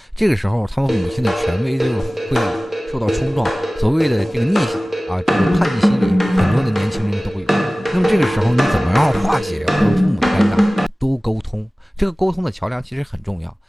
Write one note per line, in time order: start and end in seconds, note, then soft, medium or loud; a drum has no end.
0.89 cowbell soft
0.89 djembe bass medium
1.08 djembe tone soft
1.25 cowbell soft
1.25 djembe slap medium
1.44 cowbell soft
1.44 djembe slap soft
1.80 cowbell soft
1.80 djembe tone medium
1.99 djembe slap soft
1.99 djembe bass medium
2.17 cowbell soft
2.35 cowbell soft
2.35 djembe slap medium
2.54 djembe tone soft
2.72 cowbell soft
3.08 cowbell soft
3.08 djembe bass medium
3.26 djembe tone soft
3.45 cowbell soft
3.45 djembe slap medium
3.63 cowbell soft
3.63 djembe slap soft
4.00 cowbell soft
4.00 djembe tone medium
4.19 djembe slap soft
4.19 djembe bass medium
4.37 cowbell soft
4.55 cowbell soft
4.55 djembe slap medium
4.74 djembe tone soft
4.92 cowbell soft
5.28 bombo rim loud
5.28 bombo low loud
5.28 cowbell soft
5.28 djembe slap medium
5.28 high conga medium
5.28 djembe tone medium
5.28 low conga medium
5.28 djembe bass medium
5.39 5.48 F#3 medium
5.46 5.84 E3 medium
5.46 high conga soft
5.46 djembe tone medium
5.46 djembe tone soft
5.65 cowbell soft
5.65 djembe slap medium
5.65 high conga soft
5.67 djembe slap soft
5.83 6.03 G#3 loud
5.83 bombo rim soft
5.83 cowbell soft
5.83 djembe slap soft
5.83 djembe tone loud
5.83 high conga medium
6.01 6.20 F#3 medium
6.01 djembe tone medium
6.20 6.41 F#3 medium
6.20 cowbell soft
6.20 djembe slap medium
6.20 djembe tone soft
6.38 6.80 E3 medium
6.38 bombo rim loud
6.38 bombo low medium
6.38 djembe slap medium
6.38 djembe tone medium
6.38 high conga medium
6.38 low conga medium
6.57 cowbell soft
6.57 djembe slap soft
6.57 djembe tone medium
6.76 cowbell medium
6.76 djembe slap medium
6.76 djembe slap soft
6.76 djembe bass medium
6.94 djembe slap soft
6.94 high conga medium
6.94 djembe tone soft
7.13 cowbell medium
7.13 djembe slap soft
7.31 high conga soft
7.49 bombo rim loud
7.49 bombo low loud
7.49 cowbell medium
7.49 djembe slap medium
7.49 high conga medium
7.49 low conga medium
7.49 djembe bass medium
7.67 high conga soft
7.67 djembe tone soft
7.85 cowbell medium
7.85 djembe slap medium
7.85 high conga soft
8.04 bombo rim soft
8.04 cowbell medium
8.04 djembe slap soft
8.04 djembe tone medium
8.04 high conga medium
8.22 djembe slap medium
8.22 djembe bass medium
8.41 cowbell medium
8.41 high conga soft
8.41 djembe tone soft
8.58 bombo rim loud
8.58 bombo low medium
8.58 djembe slap medium
8.58 high conga medium
8.58 low conga medium
8.60 djembe slap medium
8.77 cowbell soft
8.77 djembe slap soft
8.77 djembe tone medium
8.95 cowbell soft
8.95 djembe slap medium
8.95 djembe slap soft
8.95 djembe bass medium
9.14 djembe slap medium
9.14 high conga medium
9.14 djembe tone medium
9.32 cowbell medium
9.32 djembe slap soft
9.50 high conga soft
9.68 bombo rim loud
9.68 bombo low loud
9.68 cowbell soft
9.68 djembe slap medium
9.68 high conga medium
9.68 low conga medium
9.68 djembe bass medium
9.80 9.88 G#3 medium
9.86 10.23 F#3 medium
9.86 high conga soft
9.86 djembe tone soft
10.05 djembe slap soft
10.05 high conga soft
10.22 10.40 B3 medium
10.22 bombo rim soft
10.22 cowbell soft
10.22 djembe slap loud
10.22 djembe slap medium
10.22 high conga medium
10.39 10.57 G#3 medium
10.39 djembe slap medium
10.39 djembe bass medium
10.57 10.78 G#3 medium
10.57 cowbell medium
10.57 djembe slap medium
10.57 djembe tone medium
10.76 10.87 F#3 medium
10.76 bombo rim loud
10.76 bombo low medium
10.76 djembe slap medium
10.76 high conga medium
10.76 low conga medium